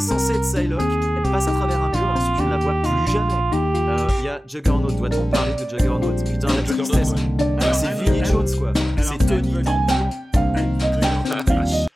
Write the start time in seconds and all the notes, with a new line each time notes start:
0.08 C2 C4 A#4, closed hi-hat
0.33 closed hi-hat
0.56 D4, closed hi-hat
0.78 D#2 C4 G#4, closed hi-hat
1.01 closed hi-hat
1.24 C2 C4 G4, closed hi-hat
1.47 D#4, closed hi-hat
1.70 closed hi-hat
1.93 A#1 D4 F4, closed hi-hat
2.15 C4, closed hi-hat
2.38 D#2 D4 G4, closed hi-hat
2.61 closed hi-hat
2.84 D#4 F4, closed hi-hat
3.06 A#1 D4 F4, closed hi-hat
3.29 closed hi-hat
3.52 D#2 D#4 G4, closed hi-hat
3.74 F4, closed hi-hat
3.97 closed hi-hat
4.09 kick, crash
4.65 A#1 G3 G#3 C4 D4, kick, closed hi-hat, shaker
4.89 closed hi-hat
5.11 D4 A#4, closed hi-hat
5.33 C4 D5, snare, closed hi-hat, shaker
5.58 closed hi-hat
5.77 A#1 G3 G#3 C4 D4 C5, kick, closed hi-hat, shaker
6.02 F4, closed hi-hat
6.25 closed hi-hat
6.47 D4, snare, closed hi-hat, shaker
6.70 C4, closed hi-hat
6.92 C2 D3 D#3 A#3 C4, kick, closed hi-hat, shaker
7.16 snare, closed hi-hat
7.39 D4 D5, closed hi-hat
7.60 C4 D#5, snare, closed hi-hat, shaker
7.84 closed hi-hat
8.06 C2 D#3 A#3 D4 D#4 C5, kick, closed hi-hat, shaker
8.30 G4, kick, closed hi-hat
8.52 closed hi-hat, shaker
8.75 D#4, snare, closed hi-hat, shaker
8.98 D4, kick, closed hi-hat, shaker
9.20 C2 G3 A#3 C4, kick, closed hi-hat, shaker
9.43 closed hi-hat
9.66 D4 G#5, closed hi-hat
9.88 C4 G5, snare, closed hi-hat, shaker
10.11 closed hi-hat
10.33 C2 G3 A#3 C4 D4 F5, kick, closed hi-hat, shaker
10.56 D#4, closed hi-hat
10.79 D#5, snare, closed hi-hat
11.02 D4 G5, snare, closed hi-hat, shaker
11.25 C4, snare, closed hi-hat
11.47 D#2 F3 G3 C4 D4 F5, kick, closed hi-hat, shaker
11.71 D#5, closed hi-hat